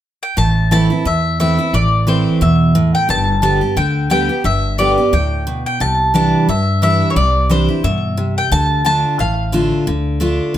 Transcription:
0.23 G5
0.37 A1 A2 A5
0.71 E3 A3 C4 E4 A5
0.90 C4 E4
1.05 E2 E5
1.40 E3 A3 C4 E4 E5
1.59 C4 E4
1.73 A1 A2 D5
2.07 E3 A3 C4 E4 C5
2.41 E2 B2 E5
2.75 A2
2.95 G5
3.09 G1 G2 A5
3.42 D3 G3 B3 G4 A5
3.61 B3 G4
3.76 D2 D3 G5
4.10 D3 G3 B3 G4 G5
4.29 B3 G4
4.44 G1 G2 E5
4.78 D3 G3 B3 G4 D5
4.98 B3 G4
5.12 D2 A2 G5
5.47 B2
5.66 G5
5.80 C2 C3 A5
6.14 E3 G3 D4 E4 A5
6.48 G2 E5
6.82 E3 G3 D4 E4 E5
7.10 C#5
7.16 C2 C3 D5
7.49 E3 G3 D4 E4 C5
7.69 D4 E4
7.84 G2 B2 E5
8.17 C3
8.38 G5
8.51 D2 D3 A5
8.85 D3 A3 D4 F4 A5
9.19 A1 A2 F5
9.52 D3 A3 D4 F4
9.87 D2 D3
10.20 D3 A3 D4 F4
10.54 C3

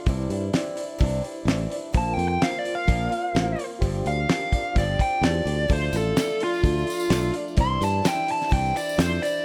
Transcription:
0.06 C2 C3 E3 G3 D4 E4 C5 D5, kick, open hi-hat
0.30 G2 G3 D4 E4, open hi-hat
0.53 E3 G3 D4 E4 C5 D5, snare, open hi-hat
0.76 G3 D4 E4, open hi-hat
0.98 C2 C3 E3 G3 D4 E4, kick, open hi-hat
1.03 C5 D5
1.23 G3 D4 E4, open hi-hat
1.45 A1 E3 G3 D4 E4 C5, snare, open hi-hat
1.49 E4 D5
1.70 G3 D4 E4, open hi-hat
1.93 A#1 A#2 F3 A#3 C4 F4 A#4 C5, kick, open hi-hat
1.97 A5
2.14 F2 C4 F4 G5
2.19 A#3, open hi-hat
2.28 G5
2.40 F3 A#3 F4 A#4 C5 F5, snare, open hi-hat
2.44 C4 F4
2.59 D5
2.64 A#3 C4 F4, open hi-hat
2.75 F5
2.87 A#1 A#2 F3 A#3 C4 F4 A#4 D5, kick, open hi-hat
3.09 A#3 C4 F4, open hi-hat
3.33 A1 F3 A#3 C4 F4 A#4 C5, snare, open hi-hat
3.38 F4
3.56 A#3 C4 F4, open hi-hat
3.79 G1 G2 D3 F4 G4 C5, kick, open hi-hat
3.83 F3 C4 D4 G4
4.04 D2 F3 C4 D4 G4 F5, open hi-hat
4.28 F3 C4 D4 F4 G4 A#4, snare, open hi-hat
4.32 G4
4.52 F3 C4 D4 G4, kick, open hi-hat
4.73 G1 F4 G4 C5, kick, open hi-hat
4.77 G2 D3 F3 C4 D4 G4 D5
4.99 F3 C4 D4 G4 G5, kick, open hi-hat
5.21 E2 F3 C4 D4 F4 G4 C5, snare, open hi-hat
5.25 G4 D5
5.45 D2 F3 C4 D4 G4, open hi-hat
5.68 D2 D3 F3 A3 D4 F4 A4 D5, kick, open hi-hat, tambourine
5.73 C5
5.92 A1 A3 D4 F4, open hi-hat, tambourine
5.97 A4
6.15 D3 A3 D4 F4 A4 D5, snare, open hi-hat, tambourine
6.19 F4
6.40 A3 D4 F4, open hi-hat
6.54 tambourine
6.62 D2 D3 A3 D4 F4 A4 D5, kick, open hi-hat, tambourine
6.77 tambourine
6.87 A3 D4 F4, open hi-hat, tambourine
7.00 tambourine
7.08 B1 D3 A3 F4 A4 D5, snare, open hi-hat
7.12 D4 F4, tambourine
7.34 A3 D4 F4, open hi-hat
7.48 tambourine
7.56 C2 C3 E3 G3 D4 E4 C5 D5, kick, open hi-hat
7.60 C6, tambourine
7.81 G2 G3 D4 E4 A5, open hi-hat, tambourine
8.02 E3 G3 D4 E4 C5 E5, snare, open hi-hat, tambourine
8.08 G5
8.27 G3 D4 E4, open hi-hat
8.31 A5
8.42 snare, tambourine
8.49 C2 C3 E3 G3 D4 E4 C5, kick, open hi-hat
8.53 D5 G5, tambourine
8.66 tambourine
8.74 G3 D4 E4 D5, open hi-hat, tambourine
8.89 tambourine
8.96 F2 E3 G3 D4 E4 C5 D5, snare, open hi-hat, tambourine
9.01 C5
9.21 G3 D4 E4 D5, open hi-hat, tambourine
9.37 tambourine

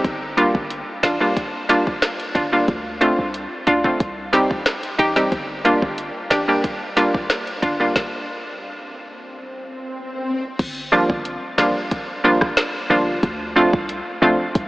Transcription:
0.04 G1, kick, closed hi-hat
0.37 G3 A#3 D4 F4, closed hi-hat
0.55 G1, kick
0.70 closed hi-hat
1.03 A1 D4 F4, snare, closed hi-hat
1.20 G3 A#3 D4 F4
1.37 kick, closed hi-hat
1.69 G3 A#3 D4 F4, snare, closed hi-hat
1.87 kick
2.02 snare, closed hi-hat
2.20 closed hi-hat
2.35 G1 D4 F4, kick, closed hi-hat
2.52 G3 A#3 D4 F4
2.68 D2, kick, closed hi-hat
3.01 A3 C4 D4 F4, closed hi-hat
3.19 C2
3.34 closed hi-hat
3.67 D2 D4 F4, closed hi-hat
3.84 A3 C4 D4 F4, kick
4.00 C2, kick, closed hi-hat
4.33 G3 C4 D#4 G4, snare, closed hi-hat
4.51 kick
4.66 snare, closed hi-hat
4.83 closed hi-hat
4.99 A1 D#4 G4, closed hi-hat
5.16 G3 C4 D#4 G4, snare
5.32 G1, kick, closed hi-hat
5.65 G3 A#3 D4 F4, closed hi-hat
5.82 G1, kick
5.98 closed hi-hat
6.30 A1 D4 G4, snare, closed hi-hat
6.48 G3 A#3 D4 G4
6.64 kick, closed hi-hat
6.97 G3 A#3 D4 F4, snare, closed hi-hat
7.14 kick
7.30 snare, closed hi-hat
7.47 closed hi-hat
7.62 G1 D4 F4, kick, closed hi-hat
7.80 G3 A#3 D4 F4
7.96 kick, snare, swell
10.59 G1, kick, closed hi-hat, crash
10.92 F3 G3 A#3 D4 F4
11.10 G1, kick
11.25 closed hi-hat
11.58 A1 F3 G3 A#3 D4 F4, snare
11.91 kick, closed hi-hat
12.24 F3 G3 A#3 D4 F4
12.41 kick, cross-stick
12.57 snare, closed hi-hat
12.90 G1 F3 G3 A#3 D4 F4
13.23 D2, kick, closed hi-hat
13.56 F3 A3 C4 D4 F4
13.73 C2, kick
13.89 closed hi-hat
14.22 D2 F3 A3 C4 D4 F4
14.55 C2, kick, closed hi-hat

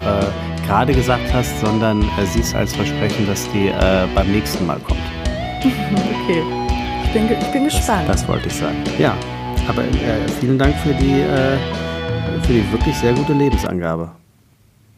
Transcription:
Already playing: E2 E3
0.21 snare, ride
0.57 ride
0.91 B1 B2 B4, kick, ride
1.12 D5
1.29 D2 D3 F#5, kick, ride
1.65 B5, muted overdriven electric guitar stroke, muted fingered electric bass stroke, snare, ride
2.01 E2 E3, kick, ride
2.37 B1 B2, kick, ride
2.73 D2 D3, ride
3.09 B1 B2, snare, ride
3.45 ride
3.81 B1 B2, kick, ride
4.17 D2 D3, kick, ride
4.53 muted fingered electric bass stroke, muted overdriven electric guitar stroke, snare, ride
4.89 E2 E3, kick, ride
5.25 B1 B2 D#5, kick, ride
5.43 F#5
5.60 D2 D3, ride
5.97 B1 B2, snare, ride
6.15 B5
6.33 ride
6.51 G#5
6.69 B1 B2, kick, ride
6.87 G#5
7.05 D2 D3 F#5, kick, ride
7.41 muted fingered electric bass stroke, muted overdriven electric guitar stroke, snare, ride
7.77 E2 E3, kick, ride
7.96 snare
8.13 B1 B2, kick, ride
8.49 D2 D3, ride
8.85 B1 B2, snare, ride
9.22 ride
9.57 B1 B2, kick, ride
9.93 D2 D3, kick, ride
10.28 muted fingered electric bass stroke, muted overdriven electric guitar stroke, snare, ride
10.64 E2 E3 F#5, kick, ride
10.83 snare
11.00 F#2 F#3, kick, ride
11.36 E2 E3 D5, ride
11.57 B4
11.73 B4, snare
12.08 mid tom
12.26 floor tom
12.44 B1 B2, kick, ride, splash
12.80 D2 D3 A5, kick, ride
13.16 muted overdriven electric guitar stroke, muted fingered electric bass stroke, snare, ride
13.52 E2 E3, kick, ride

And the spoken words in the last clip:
äh, gerade gesagt hast, sondern äh, siehst als Versprechen, dass die äh, beim nächsten Mal kommt. Okay, ich bin, ich bin gespannt. Das, das wollte ich sagen. Ja, aber äh, vielen Dank für die, äh, für die wirklich sehr gute Lebensangabe.